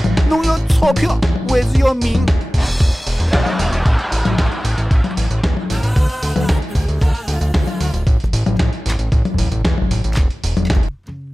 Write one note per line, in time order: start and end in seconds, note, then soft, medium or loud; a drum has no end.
0.04 0.15 A1 medium
0.04 closed hi-hat soft
0.04 high tom medium
0.04 tambourine soft
0.17 0.28 A1 loud
0.17 kick loud
0.17 snare loud
0.17 closed hi-hat medium
0.17 tambourine soft
0.30 closed hi-hat soft
0.43 0.54 A1 loud
0.43 open hi-hat loud
0.43 tambourine medium
0.57 0.68 A1 medium
0.57 closed hi-hat soft
0.57 tambourine soft
0.70 0.81 A1 loud
0.70 kick loud
0.70 closed hi-hat loud
0.70 tambourine soft
0.83 closed hi-hat soft
0.83 high tom medium
0.96 1.07 A1 medium
0.96 open hi-hat loud
0.96 tambourine medium
1.09 1.20 A1 medium
1.09 closed hi-hat soft
1.09 tambourine soft
1.22 1.33 E2 loud
1.22 kick loud
1.22 snare loud
1.22 closed hi-hat loud
1.22 tambourine soft
1.36 high tom medium
1.49 1.60 A1 medium
1.49 open hi-hat loud
1.49 tambourine medium
1.62 1.73 A1 medium
1.62 closed hi-hat soft
1.62 tambourine soft
1.75 1.86 E1 loud
1.75 kick loud
1.75 closed hi-hat loud
1.75 tambourine soft
1.88 closed hi-hat soft
2.01 2.12 E1 medium
2.01 open hi-hat loud
2.01 tambourine medium
2.15 2.25 E1 medium
2.15 closed hi-hat soft
2.15 high tom medium
2.15 tambourine soft
2.28 2.39 E1 loud
2.28 kick loud
2.28 snare loud
2.28 closed hi-hat loud
2.28 tambourine soft
2.41 closed hi-hat soft
2.54 2.65 E1 loud
2.54 kick medium
2.54 open hi-hat medium
2.54 tambourine medium
2.67 2.78 E1 medium
2.67 closed hi-hat soft
2.67 tambourine soft
2.80 2.91 E1 loud
2.80 kick loud
2.80 closed hi-hat loud
2.80 tambourine soft
2.94 closed hi-hat soft
2.94 tambourine soft
3.07 3.18 E1 loud
3.07 open hi-hat loud
3.07 tambourine medium
3.20 3.31 E1 medium
3.20 closed hi-hat soft
3.20 tambourine soft
3.33 3.44 B1 loud
3.33 kick loud
3.33 snare loud
3.33 closed hi-hat loud
3.33 tambourine soft
3.46 high tom medium
3.46 tambourine soft
3.59 3.70 E1 medium
3.59 open hi-hat medium
3.59 tambourine medium
3.72 3.83 E1 medium
3.72 closed hi-hat soft
3.72 tambourine soft
3.86 3.97 A1 loud
3.86 kick loud
3.86 closed hi-hat medium
3.86 tambourine soft
3.99 closed hi-hat soft
4.12 4.23 A1 loud
4.12 open hi-hat loud
4.12 tambourine medium
4.25 4.36 A1 medium
4.25 closed hi-hat soft
4.25 high tom medium
4.25 tambourine soft
4.38 4.49 A1 loud
4.38 kick loud
4.38 snare loud
4.38 closed hi-hat medium
4.38 tambourine soft
4.52 closed hi-hat soft
4.64 4.75 A1 loud
4.64 open hi-hat medium
4.64 tambourine medium
4.78 4.89 A1 medium
4.78 closed hi-hat soft
4.78 tambourine soft
4.91 5.02 A1 loud
4.91 kick loud
4.91 closed hi-hat loud
4.91 tambourine soft
5.04 closed hi-hat soft
5.04 high tom medium
5.17 5.28 A1 loud
5.17 open hi-hat loud
5.17 tambourine medium
5.30 5.41 A1 medium
5.30 closed hi-hat soft
5.30 tambourine soft
5.43 5.54 E2 loud
5.43 kick loud
5.43 snare loud
5.43 closed hi-hat loud
5.43 tambourine soft
5.57 high tom medium
5.70 5.81 A1 loud
5.70 open hi-hat medium
5.70 tambourine medium
5.83 5.94 A1 medium
5.83 closed hi-hat soft
5.83 tambourine soft
5.96 6.07 D2 loud
5.96 kick loud
5.96 closed hi-hat medium
5.96 tambourine soft
6.10 closed hi-hat soft
6.23 6.33 D2 medium
6.23 open hi-hat loud
6.23 tambourine medium
6.36 6.47 D2 medium
6.36 closed hi-hat soft
6.36 high tom medium
6.36 tambourine soft
6.49 6.60 D2 loud
6.49 kick loud
6.49 snare loud
6.49 closed hi-hat medium
6.49 tambourine soft
6.62 closed hi-hat soft
6.75 6.86 D2 loud
6.75 kick medium
6.75 open hi-hat medium
6.75 tambourine medium
6.88 6.99 D2 medium
6.88 closed hi-hat soft
6.88 tambourine soft
7.01 7.12 D2 loud
7.01 kick loud
7.01 closed hi-hat loud
7.01 tambourine soft
7.15 closed hi-hat soft
7.15 tambourine soft
7.28 7.39 D2 loud
7.28 open hi-hat loud
7.28 tambourine medium
7.41 7.52 D2 medium
7.41 closed hi-hat soft
7.41 tambourine soft
7.54 7.65 D2 loud
7.54 kick loud
7.54 snare loud
7.54 closed hi-hat loud
7.54 tambourine soft
7.67 high tom medium
7.67 tambourine soft
7.80 7.91 D2 loud
7.80 open hi-hat medium
7.80 tambourine medium
7.94 8.04 D1 medium
7.94 closed hi-hat soft
7.94 tambourine soft
8.07 8.18 A1 loud
8.07 kick loud
8.07 closed hi-hat medium
8.07 tambourine soft
8.20 closed hi-hat soft
8.33 8.44 A1 loud
8.33 open hi-hat loud
8.33 tambourine medium
8.46 8.57 A1 medium
8.46 closed hi-hat soft
8.46 high tom medium
8.46 tambourine soft
8.59 8.70 A1 loud
8.59 kick loud
8.59 snare loud
8.59 closed hi-hat medium
8.59 tambourine soft
8.73 closed hi-hat soft
8.86 8.97 A1 loud
8.86 open hi-hat medium
8.86 tambourine medium
8.99 9.10 A1 medium
8.99 closed hi-hat soft
8.99 tambourine soft
9.12 9.23 A1 loud
9.12 kick loud
9.12 closed hi-hat medium
9.12 tambourine soft
9.25 closed hi-hat soft
9.25 high tom medium
9.38 9.49 A1 loud
9.38 open hi-hat loud
9.38 tambourine medium
9.51 9.62 A1 medium
9.51 closed hi-hat soft
9.51 tambourine soft
9.65 9.75 E2 loud
9.65 kick loud
9.65 snare loud
9.65 closed hi-hat medium
9.65 tambourine soft
9.78 high tom medium
9.91 10.02 A1 medium
9.91 open hi-hat medium
9.91 tambourine medium
10.04 10.15 A1 medium
10.04 closed hi-hat soft
10.04 tambourine soft
10.17 10.28 E1 loud
10.17 kick loud
10.17 closed hi-hat medium
10.17 tambourine soft
10.30 closed hi-hat soft
10.44 10.54 E1 loud
10.44 open hi-hat loud
10.44 tambourine medium
10.57 10.68 E1 medium
10.57 closed hi-hat soft
10.57 high tom medium
10.57 tambourine soft
10.70 10.81 E1 loud
10.70 kick loud
10.70 snare loud
10.70 closed hi-hat medium
10.70 tambourine soft
10.83 closed hi-hat soft